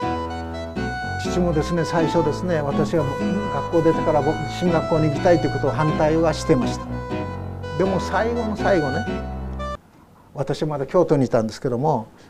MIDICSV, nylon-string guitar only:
0, 0, Header, 1, 2, 480
1, 0, Start_track
1, 0, Tempo, 488599
1, 32, Time_signature, 4, 2, 24, 8
1, 9582, End_track
2, 0, Start_track
2, 0, Title_t, "Nylon-string guitar"
2, 0, Program_c, 0, 24
2, 13, Note_on_c, 0, 47, 75
2, 19, Note_on_c, 0, 52, 71
2, 23, Note_on_c, 0, 59, 80
2, 25, Note_on_c, 0, 64, 73
2, 29, Note_on_c, 0, 66, 70
2, 111, Note_off_c, 0, 47, 0
2, 115, Note_off_c, 0, 52, 0
2, 116, Note_off_c, 0, 59, 0
2, 117, Note_off_c, 0, 64, 0
2, 120, Note_off_c, 0, 66, 0
2, 742, Note_on_c, 0, 54, 66
2, 749, Note_on_c, 0, 57, 63
2, 751, Note_on_c, 0, 66, 76
2, 753, Note_on_c, 0, 60, 73
2, 837, Note_off_c, 0, 54, 0
2, 840, Note_off_c, 0, 57, 0
2, 842, Note_off_c, 0, 66, 0
2, 843, Note_off_c, 0, 60, 0
2, 1220, Note_on_c, 0, 54, 67
2, 1222, Note_on_c, 0, 57, 60
2, 1230, Note_on_c, 0, 60, 70
2, 1231, Note_on_c, 0, 66, 73
2, 1316, Note_off_c, 0, 54, 0
2, 1317, Note_off_c, 0, 57, 0
2, 1321, Note_off_c, 0, 60, 0
2, 1322, Note_off_c, 0, 66, 0
2, 1937, Note_on_c, 0, 52, 68
2, 1943, Note_on_c, 0, 59, 72
2, 1950, Note_on_c, 0, 61, 76
2, 1955, Note_on_c, 0, 64, 77
2, 2034, Note_off_c, 0, 52, 0
2, 2037, Note_off_c, 0, 59, 0
2, 2041, Note_off_c, 0, 61, 0
2, 2043, Note_off_c, 0, 64, 0
2, 2656, Note_on_c, 0, 56, 68
2, 2665, Note_on_c, 0, 59, 68
2, 2673, Note_on_c, 0, 64, 76
2, 2753, Note_off_c, 0, 56, 0
2, 2757, Note_off_c, 0, 59, 0
2, 2761, Note_off_c, 0, 64, 0
2, 3139, Note_on_c, 0, 56, 72
2, 3148, Note_on_c, 0, 59, 68
2, 3151, Note_on_c, 0, 64, 81
2, 3234, Note_off_c, 0, 56, 0
2, 3238, Note_off_c, 0, 59, 0
2, 3240, Note_off_c, 0, 64, 0
2, 3851, Note_on_c, 0, 52, 72
2, 3860, Note_on_c, 0, 59, 73
2, 3860, Note_on_c, 0, 60, 68
2, 3866, Note_on_c, 0, 64, 81
2, 3948, Note_off_c, 0, 52, 0
2, 3953, Note_off_c, 0, 59, 0
2, 3953, Note_off_c, 0, 60, 0
2, 3956, Note_off_c, 0, 64, 0
2, 4572, Note_on_c, 0, 54, 66
2, 4578, Note_on_c, 0, 61, 71
2, 4581, Note_on_c, 0, 58, 75
2, 4586, Note_on_c, 0, 64, 75
2, 4667, Note_off_c, 0, 54, 0
2, 4670, Note_off_c, 0, 61, 0
2, 4672, Note_off_c, 0, 58, 0
2, 4674, Note_off_c, 0, 64, 0
2, 5050, Note_on_c, 0, 54, 67
2, 5054, Note_on_c, 0, 58, 70
2, 5061, Note_on_c, 0, 61, 68
2, 5065, Note_on_c, 0, 64, 75
2, 5145, Note_off_c, 0, 54, 0
2, 5147, Note_off_c, 0, 58, 0
2, 5151, Note_off_c, 0, 61, 0
2, 5153, Note_off_c, 0, 64, 0
2, 5769, Note_on_c, 0, 47, 67
2, 5774, Note_on_c, 0, 55, 67
2, 5775, Note_on_c, 0, 52, 67
2, 5778, Note_on_c, 0, 64, 72
2, 5779, Note_on_c, 0, 59, 76
2, 5864, Note_off_c, 0, 47, 0
2, 5867, Note_off_c, 0, 52, 0
2, 5867, Note_off_c, 0, 55, 0
2, 5869, Note_off_c, 0, 59, 0
2, 5869, Note_off_c, 0, 64, 0
2, 6497, Note_on_c, 0, 47, 69
2, 6501, Note_on_c, 0, 59, 72
2, 6502, Note_on_c, 0, 54, 66
2, 6505, Note_on_c, 0, 63, 67
2, 6506, Note_on_c, 0, 66, 76
2, 6588, Note_off_c, 0, 47, 0
2, 6590, Note_off_c, 0, 54, 0
2, 6590, Note_off_c, 0, 59, 0
2, 6592, Note_off_c, 0, 63, 0
2, 6592, Note_off_c, 0, 66, 0
2, 6974, Note_on_c, 0, 47, 60
2, 6983, Note_on_c, 0, 54, 65
2, 6983, Note_on_c, 0, 59, 67
2, 6987, Note_on_c, 0, 63, 72
2, 6988, Note_on_c, 0, 66, 71
2, 7067, Note_off_c, 0, 47, 0
2, 7072, Note_off_c, 0, 54, 0
2, 7072, Note_off_c, 0, 59, 0
2, 7074, Note_off_c, 0, 63, 0
2, 7074, Note_off_c, 0, 66, 0
2, 7708, Note_on_c, 0, 47, 66
2, 7711, Note_on_c, 0, 52, 63
2, 7713, Note_on_c, 0, 55, 68
2, 7717, Note_on_c, 0, 59, 73
2, 7718, Note_on_c, 0, 64, 72
2, 7797, Note_off_c, 0, 47, 0
2, 7798, Note_off_c, 0, 52, 0
2, 7799, Note_off_c, 0, 55, 0
2, 7801, Note_off_c, 0, 59, 0
2, 7802, Note_off_c, 0, 64, 0
2, 8423, Note_on_c, 0, 54, 68
2, 8433, Note_on_c, 0, 57, 60
2, 8436, Note_on_c, 0, 60, 67
2, 8437, Note_on_c, 0, 66, 69
2, 8515, Note_off_c, 0, 54, 0
2, 8520, Note_off_c, 0, 57, 0
2, 8521, Note_off_c, 0, 60, 0
2, 8521, Note_off_c, 0, 66, 0
2, 8902, Note_on_c, 0, 54, 68
2, 8909, Note_on_c, 0, 57, 63
2, 8913, Note_on_c, 0, 60, 68
2, 8916, Note_on_c, 0, 66, 68
2, 8994, Note_off_c, 0, 54, 0
2, 8998, Note_off_c, 0, 57, 0
2, 9000, Note_off_c, 0, 60, 0
2, 9001, Note_off_c, 0, 66, 0
2, 9582, End_track
0, 0, End_of_file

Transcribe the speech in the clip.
父もですね最初ですね私は学校出てから進学校に行きたいということを反対はしてました。でも最後の最後ね私まだ京都にいたんですけども